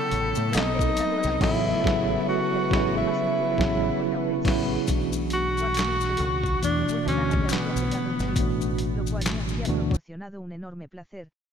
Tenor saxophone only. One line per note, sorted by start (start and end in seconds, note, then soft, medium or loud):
0.00 0.57 A4 loud
0.55 1.42 D#4 medium
1.42 2.24 E4 loud
2.29 2.93 F#4 medium
2.97 4.41 E4 medium
5.33 6.59 F#4 loud
6.64 7.04 D4 medium
7.08 7.53 C#4 medium
7.51 8.37 B3 medium